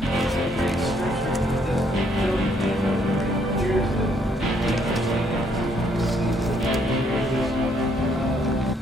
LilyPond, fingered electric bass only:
\new Staff \with { instrumentName = "Fingered electric bass" } { \clef bass \time 4/4 \key f \major \tempo 4 = 110 f,,8 f,16 r16 f,8 r4 f,,4 g,,8~ | g,,8 g,16 r16 g,8 r4 g,,4. | bes,,8 bes,16 r16 bes,8 r4 bes,,4. | c,8 c16 r16 c8 r4 e,8 d,8 c,8 | }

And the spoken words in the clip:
but when he reads scripture, he doesn't feel anything, but whenever he hears it, he understands, he, he sees it with his ears. Uh,